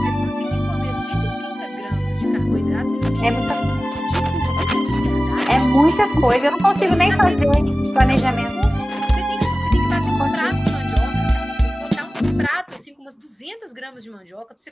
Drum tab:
HH |----------------|----------------|----------------|x-x-x-x-x-x-x-o-|
SD |----------------|----------------|--------o-------|----o-------o--o|
T1 |----------------|----------------|----------oo----|----------------|
T2 |----------------|----------------|------------o---|----------------|
FT |----------------|----------------|--------------oo|----------------|
BD |----------------|----------------|----------------|o--o---o--o---o-|

HH |x-x-x-x-x-x-x-o-|
SD |--o-o-------o---|
T1 |----------------|
T2 |----------------|
FT |----------------|
BD |------o-o-o-----|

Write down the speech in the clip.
Você conseguir comer 130 gramas de carboidrato líquido é muita... de comida de verdade. É muita coisa. Eu não consigo nem fazer planejamento. Você tem que, você tem que bater não um consigo. prato de mandioca, cara. Você tem que botar um prato, assim, com umas 200 gramas de mandioca para você